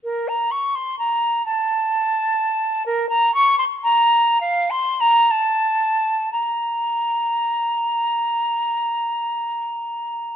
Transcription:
0.04 A#4
0.28 A#5
0.51 C#6
0.75 C6
0.99 A#5
1.46 A5
2.86 A#4
3.09 A#5
3.34 C#6
3.58 C6
3.84 A#5
4.41 F5
4.70 C6
5.00 A#5
5.31 A5
6.32 A#5

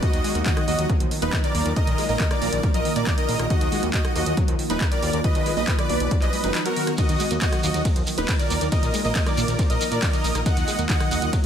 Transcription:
0.03 D#3 F#4 D#5, kick, closed hi-hat
0.13 D#2 D#3, closed hi-hat
0.24 G#3, open hi-hat
0.35 D#2 A#3, closed hi-hat
0.46 D#3 F#4 D#5, kick, clap, closed hi-hat
0.57 D#3, cross-stick, closed hi-hat
0.68 D#2 A#3 F#4 D#5, open hi-hat
0.79 D#2, closed hi-hat
0.89 F#3, kick, closed hi-hat
1.00 D#2 F3, closed hi-hat
1.11 D#3, open hi-hat
1.22 D#1 A#3 D#4 B4, closed hi-hat
1.33 D#3, kick, clap, closed hi-hat
1.44 D#3 A#4 D5, closed hi-hat
1.55 D#2 A#3, open hi-hat
1.66 D#2 D#3, closed hi-hat
1.76 D#3 A#4 D#5, kick, closed hi-hat
1.87 A#1 D#3, closed hi-hat
1.98 G#3, open hi-hat
2.09 A#1 A#3 A#4 D#5, open hi-hat
2.20 D#3, kick, clap, closed hi-hat
2.31 D#3 A#4 D5, cross-stick, closed hi-hat
2.42 A#1 A#3, open hi-hat
2.53 A#1 D#2, closed hi-hat
2.63 F3, kick, closed hi-hat
2.74 A#1 F3 A#4 D#5, closed hi-hat
2.85 D#3, open hi-hat
2.96 A#2 A#3 A#4 D5, closed hi-hat
3.07 D#3, kick, clap, closed hi-hat
3.18 D#3 A#4 D#5, closed hi-hat
3.29 A#1 A#3, open hi-hat
3.39 A#1 D#3, cross-stick, closed hi-hat
3.50 D#3 F#4 D#5, kick, closed hi-hat
3.61 D#2 D#3, closed hi-hat
3.72 G#3, open hi-hat
3.83 D#2 A#3, closed hi-hat
3.94 D#3 F#4 D#5, kick, clap, closed hi-hat
4.05 D#3, cross-stick, closed hi-hat
4.16 D#2 A#3 F#4 D#5, open hi-hat
4.26 D#2, closed hi-hat
4.37 F#3, kick, closed hi-hat
4.48 D#2 F3, closed hi-hat
4.59 D#3, open hi-hat
4.70 D#1 A#3 D#4 B4, closed hi-hat
4.81 D#3, kick, clap, closed hi-hat
4.92 D#3 A#4 D5, closed hi-hat
5.02 D#2 A#3, open hi-hat
5.13 D#2 D#3, closed hi-hat
5.24 D#3 B4 D#5, kick, closed hi-hat
5.35 B1 D#3, closed hi-hat
5.46 G#3, open hi-hat
5.57 B1 A#3 B4 D#5, open hi-hat
5.68 D#3, kick, clap, closed hi-hat
5.79 D#3 B4 D5, cross-stick, closed hi-hat
5.89 B1 A#3, open hi-hat
6.00 B1 D#2, closed hi-hat
6.11 F#3, kick, closed hi-hat
6.22 B1 F3 B4 D#5, clap, closed hi-hat
6.33 G#3, open hi-hat
6.44 F#1 F#3 D#4 B4, closed hi-hat
6.55 F3, clap, closed hi-hat
6.66 F#3 F#4 A#4, closed hi-hat
6.76 D#3, open hi-hat
6.87 D#3, cross-stick, closed hi-hat
6.97 D#3 F#4 D#5, kick, closed hi-hat, ride, shekere
7.09 D#2 D#3, closed hi-hat, shekere
7.19 G#3, open hi-hat, shekere
7.31 D#2 A#3, closed hi-hat, shekere
7.41 D#3 F#4 D#5, kick, clap, closed hi-hat, ride, shekere
7.53 D#3, cross-stick, closed hi-hat, shekere
7.63 D#2 A#3 F#4 D#5, open hi-hat, shekere
7.74 D#2, closed hi-hat, shekere
7.85 F#3, kick, closed hi-hat, ride, shekere
7.96 D#2 F3, closed hi-hat, shekere
8.07 D#3, open hi-hat, shekere
8.18 D#1 A#3 D#4 B4, closed hi-hat, shekere
8.28 D#3, kick, clap, closed hi-hat, ride, shekere
8.39 D#3 A#4 D5, closed hi-hat, shekere
8.50 D#2 A#3, open hi-hat, shekere
8.61 D#2 D#3, closed hi-hat, shekere
8.72 D#3 A#4 D#5, kick, closed hi-hat, ride, shekere
8.83 A#1 D#3, closed hi-hat, shekere
8.94 G#3, open hi-hat, shekere
9.05 A#1 A#3 A#4 D#5, open hi-hat, shekere
9.16 D#3, kick, clap, closed hi-hat, ride, shekere
9.26 D#3 A#4 D5, cross-stick, closed hi-hat, shekere
9.37 A#1 A#3, open hi-hat, shekere
9.48 A#1 D#2, closed hi-hat, shekere
9.59 F3, kick, closed hi-hat, ride, shekere
9.70 A#1 F3 A#4 D#5, closed hi-hat, shekere
9.81 D#3, open hi-hat, shekere
9.91 A#2 A#3 A#4 D5, closed hi-hat, shekere
10.02 D#3, kick, clap, closed hi-hat, ride, shekere
10.13 D#3 A#4 D#5, closed hi-hat, shekere
10.24 A#1 A#3, open hi-hat, shekere
10.35 A#1 D#3, cross-stick, closed hi-hat, shekere
10.46 D#3 D#5 F#5, kick, closed hi-hat, ride, shekere
10.57 D#2 D#3, closed hi-hat, shekere
10.68 G#3, open hi-hat, shekere
10.79 D#2 A#3, closed hi-hat, shekere
10.89 D#3 D#5 F#5, kick, clap, closed hi-hat, ride, shekere
11.00 D#3, cross-stick, closed hi-hat, shekere
11.11 D#2 A#3 D#5 F#5, open hi-hat, shekere
11.22 D#2, closed hi-hat, shekere
11.33 F#3, kick, closed hi-hat, ride, shekere

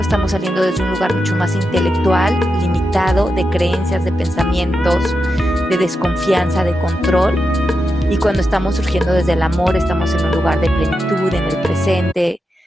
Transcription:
Already playing: E2 D#3 G#3 B3 D#4 F#4 G#4
0.07 B3 D#4, kick
0.12 F#4 G#4 D#5
0.29 shaker
0.45 C#5, shaker
0.62 shaker
0.77 B4, kick
0.95 shaker
1.10 G#2, cross-stick, shaker
1.28 shaker
1.61 shaker
1.71 B3 D#4
1.76 E2 F#4 G#4 A#4, shaker
1.94 shaker
2.10 G#4
2.27 shaker
2.42 cross-stick, shaker
2.60 shaker
2.71 B3 D#4, kick
2.76 F#4 G#4
2.93 shaker
3.07 B1, kick, shaker
3.26 shaker
3.40 E2
3.59 shaker
3.73 cross-stick, shaker
3.92 shaker
4.25 shaker
4.35 C#3 E3 B3 D#4 D#5
4.39 C#2 E4 G#4, kick, shaker
4.43 G#4
4.58 shaker
4.74 B4
4.91 shaker
5.05 cross-stick, shaker
5.24 shaker
5.34 B3 D#4
5.38 E4 G#4 D#5, kick
5.56 shaker
5.72 C#5, shaker
5.89 shaker
6.04 D#5, kick
6.22 shaker
6.37 E2, cross-stick, shaker
6.55 shaker
6.88 shaker
6.99 C#2 B3 D#4
7.04 E4 G#4 C#5, shaker
7.21 shaker
7.37 D#5
7.54 shaker
7.69 cross-stick, shaker
7.88 shaker
7.98 B3 D#4
8.02 E4 G#4, kick
8.21 shaker
8.35 G#1, kick, shaker
8.54 shaker
8.68 C#2
8.86 shaker
9.01 cross-stick, shaker
9.20 shaker
9.53 shaker
9.63 D2 C#3 F#3 A3 E4 G#5, kick
9.68 E4 F#4 E5, shaker
9.86 shaker
10.01 D5
10.18 shaker
10.33 cross-stick, shaker
10.52 shaker
10.62 C#3 A3, kick
10.67 E4 F#4 C#5
10.85 shaker
10.92 F#5
11.00 E5, shaker
11.17 shaker
11.31 D5, kick
11.50 shaker
11.64 F#2 C#5, cross-stick, shaker
11.83 shaker

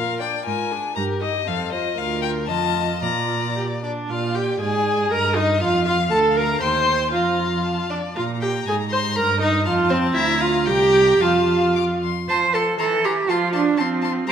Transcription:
Already playing: A#2 F4 A#4 F5
0.20 D4 D5 G5
0.45 G#2 F4 A#4 G#5
0.71 D4 G#4
0.95 G2 G4 A#4 A#5
1.21 D#4 G4 D#5
1.46 F2 C4 A4 F5
1.72 F4 C5 D#5
1.97 D2 F4 A#4 F5
2.22 G5
2.47 F2 F4 D#5 A5
3.02 A#2 F4 D5 A#5
3.56 G4
3.82 D4 D5
4.09 A#2 F4 D5 F5
4.35 G4 G5
4.60 G#2 G#4 G#5
5.11 G2 A#4 D#5 A#5
5.36 D#4 D#5
5.60 F2 F4 F5
5.85 F4 F5
6.11 D2 A4 A5
6.36 A#4 A#5
6.61 D#2 C5 G5 C6
7.12 F2 F4 F5 A#5
7.65 A5
7.90 D4 D5
8.15 A#2 F4 F5 A#5
8.41 G4 G5
8.66 G#2 G#4 G#5
8.91 C5 C6
9.16 G2 A#4 A#5
9.40 D#4 D#5
9.65 F2 F4 F5 A5
9.90 C4 C5
10.14 D2 E4 E5 A#5
10.40 F4 F5
10.66 C2 G4 G5 A#5
11.20 F2 F4 F5 A5
11.75 D6
12.03 C6
12.29 F3 C5 A5 C6
12.54 A4 A5 C6
12.79 E3 A4 A#5 C6
13.04 G4 A#5 C6
13.29 F3 F4 A5 C6
13.53 D4 A5 C6
13.77 F3 C4 A5 C6
14.02 A5 C6
14.27 G3 C5 A#5

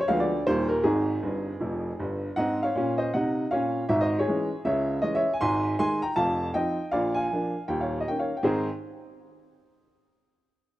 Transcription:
0.00 C#5
0.08 D2 D3 F3 G#3 B3 F5
0.20 D5
0.46 D#1 D#2 D#3 G3 A#3 C5
0.68 A#4
0.84 G#1 G#2 C4 D#4 G#4
1.23 G1 G2
1.61 F1 F2
2.00 G1 G2
2.36 G#2 C4 D#5 F#5
2.63 C#5 F5
2.75 A#2 C#4
2.98 C5 D#5
3.14 C3 D#4 D#5 F#5
3.51 A#2 C#4 C#5 F5
3.89 G#1 G#2 E5
4.01 C5 D#5
4.19 G#4 C#5
4.28 E3 G#3 C#4
4.65 C#2 C#3 C#5 E5
5.02 E3 G#3 C#4 D#5
5.15 C#5 E5
5.33 G#5
5.41 G#1 G#2 G#5 C6
5.79 D#3 G#3 D#4 G#5 C6
6.02 G5 A#5
6.16 F1 F2 F5 A5
6.54 F3 C4 D#4 D#5 G5
6.91 A#1 A#2 D5 F5
7.14 F5 G#5
7.32 F3 A#3 D4
7.68 D#1 D#2 G5
7.81 C#5 F5
8.00 D#5
8.08 D#3 A#3 C#4 G5
8.19 C#5 F5
8.37 G5
8.43 G#2 D#3 C4 D#4 G#4 C5 G#5

